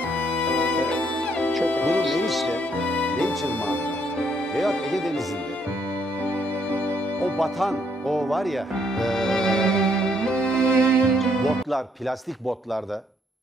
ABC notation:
X:1
M:6/8
L:1/16
Q:3/8=41
K:C
V:1 name="Violin"
b4 a2 e6 | b2 a4 g4 f2 | d8- d2 z2 | G6 c4 B2 |]
V:2 name="Violin"
B4 A2 E6 | B2 A4 G4 F2 | D8- D2 z2 | G6 c4 B2 |]
V:3 name="Cello"
E6 G6 | D12 | B8- B z3 | G,6 C4 B,2 |]
V:4 name="Grand piano"
E,,2 [CEG]2 [CEG]2 [CEG]2 [CEG]2 [CEG]2 | F,,2 [CDA]2 [CDA]2 [CDA]2 [CDA]2 [CDA]2 | G,,2 [B,DG]2 [B,DG]2 [B,DG]2 [B,DG]2 [B,DG]2 | C,, G,, C E G E G E C G,, C G,, |]